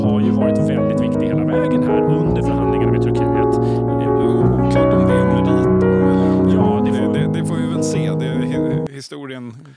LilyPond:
\new Staff \with { instrumentName = "Grand piano" } { \time 3/4 \key gis \minor \tempo 4 = 82 << { r8 dis''8 cis''4 b'8 gis'8~ | gis'2~ gis'8 r8 | r8 cis''8 b'4 ais'4 | gis'2 r4 | } \\ { gis,16 b16 <dis' ais'>16 dis8 b16 <dis' ais'>16 dis8 b16 <dis' ais'>16 dis16 | ais,,16 cis'16 <fis' gis'>16 ais,8 cis'16 <fis' gis'>16 ais,8 cis'16 <fis' gis'>16 ais,16 | b,,16 cis'16 <dis' fis'>16 fis,8 cis'16 <dis' fis'>16 fis,8 cis'16 <dis' fis'>16 fis,16 | gis,16 b16 <dis' ais'>16 dis8 b16 <dis' ais'>16 dis8 b16 <dis' ais'>16 dis16 | } >> }